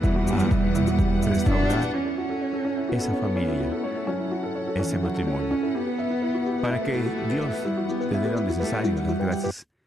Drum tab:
SH |x-xxx-xxx-xxx-xx|--------------xx|x-xx--xxx-xxx-xx|x-xxx-xxx-xxx-xx|
T2 |------o---------|----------------|----------------|----------------|
BD |o---o---o---o---|----------------|----------------|----------------|

SH |x-xxx-xxx-xxx-xx|
T2 |----------------|
BD |----------------|